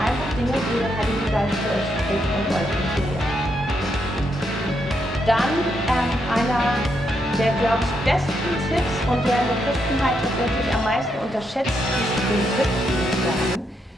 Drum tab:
CC |----------------|----------------|----------------|----------------|
HH |o---o---o---o---|o---o---o-------|o---o---o---o---|o---o---o---o---|
SD |---oo-------o---|----o--o-------o|---oo-------o---|----o--o----o---|
BD |o-o-----o-o-----|o-o---o-o-o-o-o-|o-o-----o-o-----|o-o-----o-o-----|

CC |----------------|--------x-------|x---------------|
HH |o---o---o---o---|o---o-----------|--o-o-o-o-o-o-o-|
SD |---oo-------o---|----o--o--------|----o-------o---|
BD |o-o-----o-o-----|o-o---o-o-------|o-------o-o-----|